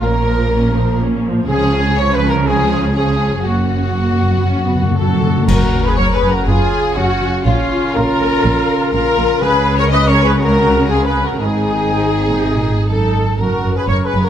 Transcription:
Already playing: A#1 A#2
0.01 A#3 C#4 A#4
0.25 F3 A#3
0.50 A#3 C#4
0.76 F3 A#3
1.00 A#3 C#4
1.25 F3 A#3
1.48 C#2 C#3 F3 C#4 G#4
1.96 F3 C#4 C#5
2.12 B4
2.29 A#4
2.46 F3 C#4 G#4
2.94 F3 C#4 G#4
3.43 F#1 F#2 A#3 C#4 F#4
3.52 F#2
3.59 F#2
3.66 F#2
3.74 F#2
3.82 F#2
3.95 F#2 A#3
4.13 F#2
4.22 F#2
4.29 F#2
4.34 B3
4.43 F#2 C#4
4.51 F#2
4.58 F#2
4.64 F#2 B3
4.75 F#2
4.81 F#2 A#3
4.91 F#2
4.97 F#2 F#3 F#4 A4 A5
5.07 F#2
5.14 F#2
5.22 F#2
5.30 F#2
5.37 F#2
5.47 F#1 F#2 C#3 C#4 F#4 A#4 A#5, concert bass drum, crash
5.83 G#4 B4 B5
5.96 F#1 F#2 A#4 C#5 C#6
6.11 G#4 B4 B5
6.16 B4
6.22 F#1 F#2
6.28 F#4 A#4 A#5
6.46 F#1 F#2 F4 G#4 G#5
6.95 F#1 F#2 C#4 F#4 F#5
7.20 F#1 F#2
7.44 A#1 A#2 C#3 C#4 F4 F5
7.94 A#1 A#2 F4 A#4 A#5
8.20 A#1 A#2
8.44 A#1 A#2
8.93 A#1 A#2 F4 A#4 A#5
9.17 A#1 A#2
9.41 C#2 C#3 C#4 G#4 B4 B5
9.77 A#4 C#5 C#6
9.90 B4 D#5 D#6
10.06 A#4 C#5 C#6
10.11 C#5
10.22 G#4 B4 B5
10.27 B4
10.37 F#4 A#4 A#5
10.42 A#4
10.87 F4 G#4 G#5
10.92 G#4
11.03 G#4 B4 B5
11.22 F#4 A#4 A#5
11.37 G#1 G#2 D#3 C4 D#4 G#4 G#5
11.90 G#2
12.27 A#2
12.39 C3
12.57 A#2
12.73 G#2
12.88 F#2 D#4 A4 A5
13.39 F#1 F#2 C#3 C#4 F#4 A#4 A#5
13.63 F#1 F#2
13.75 G#4 B4 B5
13.88 F#1 F#2 A#4 C#5 C#6
14.06 G#4 B4 B5
14.13 F#1 F#2
14.22 F#4 A#4 A#5

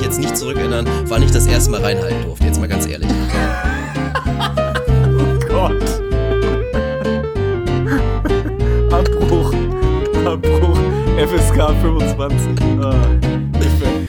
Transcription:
Already playing: G1 D3 F3 A#3 D4 G4
0.10 F4
0.24 D3 F3 A#3 D4 G4
0.41 A4
0.53 D2 D3 F3 A#3 D4 G4
0.72 F4
0.85 D3 F3 A#3 D4 G4
1.03 F4
1.16 F1 F3 C4 D#4 G#4
1.34 F4
1.48 F3 C4 D#4 G#4
1.65 G#4
1.78 A#1 D3 F3 A#3 D4 G#4 A#4
2.10 D3 F3 A#3 D4 G#4
2.40 D#2 D#3 G3 A#3 D4 G4
2.72 D#3 G3 A#3 D4 G4
3.02 A#1 D#3 G3 A#3 D4 G4
3.33 D#3 G3 A#3 D4 G4
3.64 D2 D3 F3 C4 D4 G#4
3.95 D3 F3 C4 D4 G#4
4.25 C#2 C#3 G#3 B3 F4 G#4
4.56 C#3 G#3 B3 F4 G#4 D#5
4.75 B4
4.87 C2 C3 G3 A#3 D#4 G4 A4
5.06 G4
5.18 C3 G3 A#3 D#4 G4
5.37 A#4
5.49 G1 C3 G3 A#3 D#4 G4 A4
5.69 G4
5.80 C3 G3 A#3 D#4 G4 A4
5.99 G4
6.11 A1 E3 G3 C4 E4 A4
6.31 G4
6.42 E3 G3 C4 E4 A4
6.62 B4
6.73 D2 D3 A3 C4 F#4 A4 C5
7.04 D3 A3 C4 F#4 A4 C5
7.23 A4
7.35 G1 D3 F3 A#3 D4 G4
7.54 F4
7.66 F1 D3 F3 A#3 D4 G4
7.85 A4
7.97 G1 D3 F3 A#3 D4 G4
8.28 A1 D3 F3 A#3 D4 G4
8.49 G#4
8.59 A#1 D3 F3 A#3 D4 G#4
8.90 D3 F3 A#3 D4 G#4
9.20 F1 D3 F3 A#3 D4 G#4
9.51 D3 F3 A#3 D4 F4 G#4
9.70 F#4
9.82 A#1 D#3 F#3 C#4 D#4 A#4
10.00 G#4, muted upright bass stroke
10.13 F2 D#3 F#3 C#4 D#4 A#4
10.43 D#2 D#3 F#3 C#4 D#4 A#4
10.61 F4
10.74 C#2 D#3 F#3 C#4 D#4 F#4 A#4
10.92 A4
11.06 A1 E3 G3 C#4 E4 A4
11.24 muted upright bass stroke
11.37 F#1 E3 G3 C#4 E4 A4
11.68 G1 E3 G3 C#4 E4 A4
11.99 A1 E3 G3 C#4 E4 A4
12.29 B1 B2 D#3 F#3 B3 D#4 G#4
12.60 G#1 B2 D#3 F#3 B3 D#4 G#4
12.91 B1 B2 D#3 F#3 B3 D#4 G#4
13.22 C#2 B2 D#3 F#3 B3 D#4 G#4
13.53 D#2 D#3 A#3 C#4 G4 A#4
13.84 F2 D#3 A#3 C#4 G4 A#4

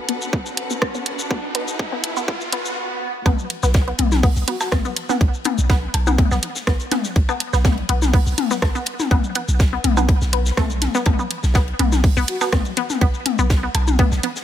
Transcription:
Already playing: D4 F#4 A4 B4 F#5, riser
0.09 B1 B3, closed hi-hat
0.22 shaker
0.33 B3, kick
0.46 B1, shaker
0.57 closed hi-hat
0.70 B3, shaker
0.82 kick, cross-stick
0.95 B3, shaker
1.06 closed hi-hat
1.19 shaker
1.31 B3, kick
1.55 B3, closed hi-hat
1.68 B1, shaker
1.79 kick
1.92 B3
2.04 B1, closed hi-hat
2.17 B3, shaker
2.28 kick, swell
2.41 B1, shaker
2.52 B3, closed hi-hat
2.65 shaker
3.26 B1 B3, kick, high tom, ride, percussion blips
3.39 shaker
3.50 closed hi-hat, ride
3.63 B1 B3, snare, shaker
3.74 kick, snare, ride
3.87 B3, ride
3.98 B1, closed hi-hat, high tom, ride
4.12 snare, mid tom, shaker
4.23 B3, kick, open hi-hat
4.36 B1, shaker
4.48 B3 F#4, closed hi-hat, ride
4.61 F#4, snare, percussion blips, shaker
4.72 B1, kick, cross-stick, snare, high tom, ride
4.85 B3, ride, shaker
4.96 closed hi-hat, ride
5.09 B3, snare, mid tom, shaker
5.21 B1, kick, ride
5.34 shaker
5.44 B3, closed hi-hat, high tom, ride
5.58 B1, shaker
5.70 B3, kick, snare, ride
5.94 B1, closed hi-hat, ride, percussion blips
6.07 B3, mid tom, shaker
6.18 kick, high tom, ride
6.31 B1 B3, snare, shaker
6.42 closed hi-hat, ride
6.55 snare, shaker
6.67 B1 B3, kick, cross-stick, snare, ride
6.80 ride, shaker
6.91 B3, snare, closed hi-hat, mid tom, high tom, ride
7.05 snare, shaker
7.16 B1, kick, ride
7.29 B3, percussion blips, shaker
7.40 closed hi-hat, ride
7.53 B1 B3, snare, shaker
7.64 kick, snare, high tom, ride
7.77 ride
7.89 B1 B3, closed hi-hat, ride
8.02 snare, mid tom, shaker
8.13 B3, kick, open hi-hat
8.26 B1, shaker
8.38 closed hi-hat, high tom, ride
8.50 B3, snare, shaker
8.62 B1, kick, cross-stick, snare, ride, percussion blips
8.75 B3, ride, shaker
8.86 closed hi-hat, ride
9.00 snare, mid tom, shaker
9.11 B1 B3, kick, high tom, ride
9.24 shaker
9.35 B3, closed hi-hat, ride
9.48 B1, shaker
9.59 kick, snare, ride
9.73 B3
9.84 B1, closed hi-hat, high tom, ride
9.97 B3, mid tom, percussion blips, shaker
10.09 kick, ride
10.21 B1, snare, shaker
10.33 B3, closed hi-hat, ride
10.46 snare, shaker
10.57 B1 A3, kick, cross-stick, snare, high tom, ride
10.70 ride, shaker
10.82 snare, closed hi-hat, mid tom, ride
10.95 B3, snare, shaker
11.06 B1, kick, high tom, ride, percussion blips
11.19 B3, shaker
11.31 closed hi-hat, ride
11.43 B1, snare, shaker
11.54 B3, kick, snare, ride
11.68 ride
11.79 B1 B3, closed hi-hat, high tom, ride
11.92 snare, mid tom, shaker
12.04 kick, open hi-hat
12.17 B1 B3, shaker
12.28 F#4, closed hi-hat, ride
12.41 B3 F#4, snare, percussion blips, shaker
12.52 B1, kick, cross-stick, snare, high tom, ride
12.65 ride, shaker
12.77 B3, closed hi-hat, ride
12.90 snare, mid tom, shaker
13.01 B1 B3, kick, ride
13.14 shaker
13.26 closed hi-hat, high tom, ride
13.39 B1 B3, shaker
13.50 kick, snare, ride
13.63 B3
13.74 B1, closed hi-hat, ride, percussion blips
13.87 mid tom, shaker
13.99 B3, kick, high tom, ride
14.11 B1, snare, shaker
14.23 B3, closed hi-hat, ride
14.36 snare, shaker

